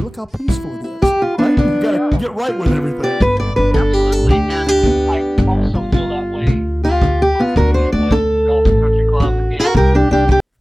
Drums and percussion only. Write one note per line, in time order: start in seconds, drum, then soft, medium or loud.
0.48 kick medium
1.03 kick medium
1.57 kick medium
2.12 kick medium
2.66 kick medium
3.20 kick medium
3.75 kick medium
4.29 kick medium
4.83 kick medium
5.38 kick medium
5.92 kick medium
6.47 kick medium
7.02 kick medium
7.56 kick medium
8.11 kick medium
8.65 kick medium
9.20 kick medium
9.75 kick medium
10.29 kick medium